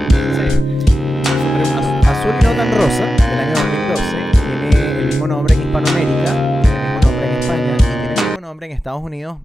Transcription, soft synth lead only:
1.30 G#5
2.06 F#5
3.20 F5
3.59 G5
5.91 D#5
6.30 F5
6.67 G5
7.06 D#5

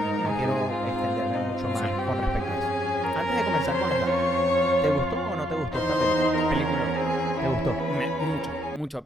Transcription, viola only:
Already playing: D#4
0.69 C4
1.56 C4
2.41 C#4
3.26 C#4
4.08 F4
4.49 F4
5.74 D#4
6.56 C#4
6.97 C4
7.38 C#4

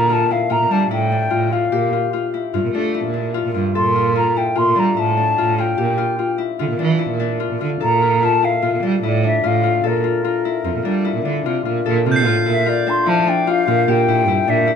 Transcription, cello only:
Already playing: A#2
0.50 A#2
0.61 A#2
0.70 G3
0.92 A2
1.32 A2
1.73 A#2
2.54 G2
2.64 A#2
2.75 A3
3.05 A#2
3.45 A#2
3.55 G2
3.75 A#2
4.57 A#2
4.68 A#2
4.78 G3
4.98 A2
5.38 A2
5.79 A#2
6.60 D3
6.70 A#2
6.80 E3
7.10 A#2
7.51 A#2
7.62 D3
7.81 A#2
8.63 A#2
8.72 A#2
8.83 G3
9.03 A2
9.43 A2
9.84 A#2
10.65 F2
10.75 A#2
10.86 G3
11.15 A#2
11.25 D3
11.46 C3
11.67 A#2
11.86 A#2
12.06 C3
12.26 A2
12.46 A#2
13.07 F3
13.68 A#2
13.88 A#2
14.08 A#2
14.28 G2
14.48 A#2

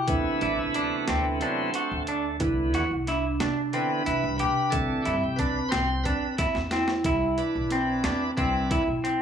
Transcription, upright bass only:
0.08 D2
0.42 A1
0.59 D2
1.08 D2
1.91 D2
2.41 C2
2.75 E2
2.91 C2
3.40 C3
4.07 C3
4.24 C2
4.41 C3
4.73 C2
5.07 G2
5.23 C2
5.73 C2
6.56 E2
7.05 C2
7.55 B1
8.05 E2
8.38 C2
8.87 B1

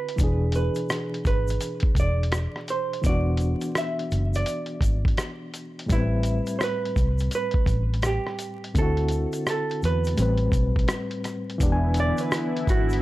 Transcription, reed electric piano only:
Already playing: D3 C4 E4 F#4
0.16 B2 E3
0.21 D4 G#4
3.02 E3 B3
3.07 D4 F#4
5.86 A2 G3
5.91 B3 B4
5.97 C4
8.74 D3 C4
8.79 E4 F#4
10.15 A2 G3
10.20 C4 B4
11.58 E3 B3
11.63 D4 G4
11.72 G#5

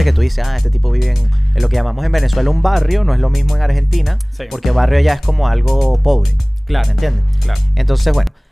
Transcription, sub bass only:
0.00 D2
0.28 D1
0.57 G1
2.03 G1
2.91 G1
4.65 A#1
4.94 D2
5.23 G1
6.68 G1
7.56 G1

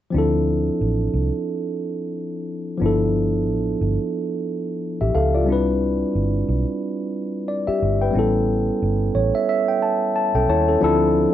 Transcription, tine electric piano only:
0.10 F3 C4
0.14 D4 E4 A4
2.78 F3 B3 D4
2.84 E4 A4
5.01 G4 E5
5.15 A4 F5
5.35 F4 D5
5.44 G3 C4
5.48 D4 E4
5.52 B4
7.48 D5
7.67 G4 E5
8.01 B4 G5
8.11 G3 B3 C#4
8.17 E4 A4
9.15 C#5
9.35 E5
9.49 E5
9.68 G5
9.82 A5
10.16 A5
10.35 C#4 A4 G5
10.50 E4 C#5 A5
10.68 C#4 A4
10.81 F3 C4 D4 E4 A4

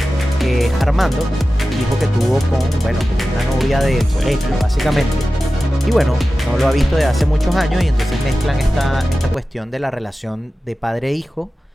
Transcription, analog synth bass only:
Already playing: C#2
0.41 C#2
0.81 G#1
1.41 G#1
2.01 G#1
2.41 E1
3.01 E1
3.61 E1
4.01 D#1
4.61 D#1
5.21 D#1
5.61 C#2
6.21 C#2
6.81 C#2
7.21 G#1
7.81 G#1
8.41 G#1
8.81 E1

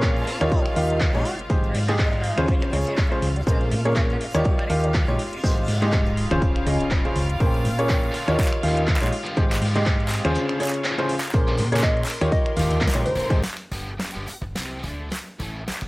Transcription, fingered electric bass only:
Already playing: A#2
0.41 D#2
0.76 D#2
1.15 A#1
1.50 G#1
1.75 G#2
2.38 D#2
2.73 C#2
3.22 C#2
3.47 A#1
3.71 A#2
4.34 D#2
4.70 D#2
5.08 A#1
5.44 G#1
5.68 G#2
6.31 D#2
6.67 C#2
7.16 C#2
7.40 A#1
7.65 A#2
8.28 D#2
8.63 D#2
9.02 A#1
9.37 G#1
9.62 G#2
10.25 D#2
11.34 A#1
11.58 A#2
12.21 D#2
12.57 D#2
12.95 A#1
13.30 G#1

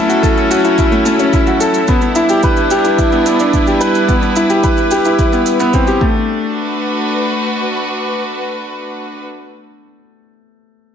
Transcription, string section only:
Already playing: F#3 B3 C#4 E4 A4
1.88 G3
2.06 D4
2.50 B4
6.01 A3
6.09 D4
6.45 F#4
6.54 B4

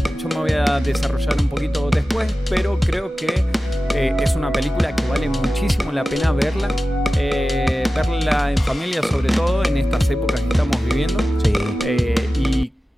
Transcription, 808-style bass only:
Already playing: F#1
0.49 C#2
0.84 A1
1.92 C#2
2.28 F#1
2.56 C#2
2.82 D1
3.36 B1
3.71 F#1
4.80 B1
5.16 D1
5.44 A1
5.69 D1
6.23 B1
6.59 F#1
7.67 B1
8.03 A1
8.39 F#1
8.57 F#1
9.11 C#2
9.47 A1
10.55 C#2
10.91 F#1
11.19 C#2
11.44 F#1
11.98 C#2
12.34 A1

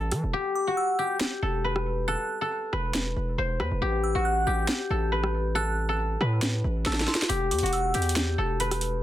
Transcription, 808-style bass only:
Already playing: A1
0.12 E3
0.23 E1
1.43 E1
2.73 E1
3.16 E1
3.38 E1
3.60 E2
3.71 E1
3.82 A1
4.15 A1
4.47 A1
4.90 A1
6.21 A2
6.64 A1
6.86 A1
7.29 E1
7.51 E2
7.63 E1
7.95 E2
8.38 E1

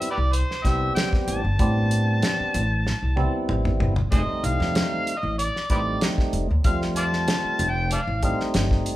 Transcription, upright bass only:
0.18 C2
0.65 C2
1.28 A1
1.45 G1
1.60 A2
2.40 muted upright bass stroke
2.55 A1
3.03 C2
3.50 A1
3.80 G1
4.12 F1
4.29 muted upright bass stroke
4.43 C2
4.60 F2
5.23 A1
5.70 A1
6.33 F1
6.51 D#2
6.65 F2
7.44 muted upright bass stroke
7.59 F1
8.07 A1
8.55 G1

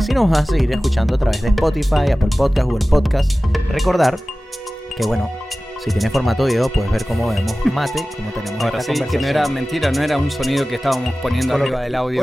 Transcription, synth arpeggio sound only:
0.24 F#3
0.49 F#4
0.73 G#3
0.98 F#3
1.23 F#4
1.47 G#3
1.72 F#3
1.96 F#4
2.21 G#3
2.45 F#3
2.70 F#4
2.95 G#3
3.19 F#3
3.44 C#3
3.68 F#3
3.93 F#4

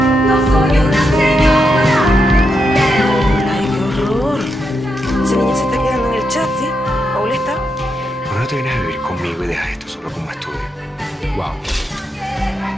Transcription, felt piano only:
Already playing: C2 C3 D#4
0.23 G#4
0.53 D#3
0.82 C3
1.11 G#4
1.40 D#4
1.71 C3
2.01 C2
2.32 D#4
2.64 C3
2.97 G#3
3.29 D#4
3.63 C3
3.97 G#4
4.32 D#4
4.69 C3
5.06 C2
5.13 C3
5.21 D#4
5.28 G4
5.34 D5
5.41 G5

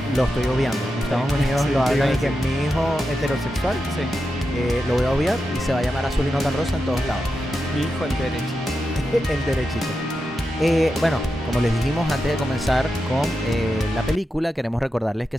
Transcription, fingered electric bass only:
Already playing: G#2
0.15 A#1
0.44 A#1
0.72 A#2
1.29 A#1
1.58 A#1
1.87 A#1
2.15 A#1
2.43 F2
3.00 A#1
3.56 F1
3.84 D#2
4.13 F1
4.42 D#2
4.70 F1
4.98 F1
5.26 F2
5.84 F1
6.13 F1
6.41 F1
6.69 F1
6.97 C2
7.53 F1
8.10 D#2
8.39 C3
8.68 D#2
8.96 C3
9.25 D#2
9.53 D#2
9.81 D#3
10.39 D#2
10.67 D#2
10.95 D#2
11.25 D#2
11.53 A#2
12.09 G1
12.67 G#1
12.94 F2
13.23 G#1
13.52 F2
13.81 G#1
14.09 G#1

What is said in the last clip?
lo estoy obviando. Estados Sí, Unidos sí, lo hablan y que mi hijo heterosexual eh, lo voy a obviar y se va a llamar Azul y no tan rosa en todos lados. mi hijo el derechito. el derechito. Eh, bueno, como les dijimos antes de comenzar con eh, la película, queremos recordarles que